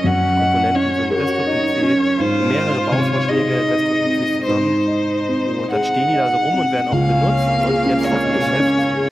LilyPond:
<<
  \new Staff \with { instrumentName = "Violin" } { \time 6/8 \key aes \mixolydian \tempo 4. = 54 ges''4 des''8 des''4. | c''4 des''8 ees''4. | c''4. ges''4. | f''4. des''4. | }
  \new Staff \with { instrumentName = "Felt piano" } { \time 6/8 \key aes \mixolydian <ges, des'>8 ees''8 des'8 bes'8 ees''8 des'8 | aes,8 ees''8 c8 aes'8 ees''8 c'8 | aes,8 ees''8 c'8 aes'8 ees''8 c'8 | des,16 f''16 des''16 f''16 aes'16 des'16 f''16 ees''16 f''16 des'16 f''16 aes'16 | }
  \new Staff \with { instrumentName = "Cello" } { \time 6/8 \key aes \mixolydian des'4. ges'8 ees'8 des'8 | f'4. ees'4. | ees'2~ ees'16 r8. | bes2. | }
  \new Staff \with { instrumentName = "Viola" } { \time 6/8 \key aes \mixolydian r2. | r2. | r2. | des'4. des'4. | }
>>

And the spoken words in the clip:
mit Komponenten so einen Desktop-PC, mehrere Bauvorschläge Desktop-PCs zusammen und dann stehen die da so rum und werden auch benutzt. Und jetzt habt ihr im Heft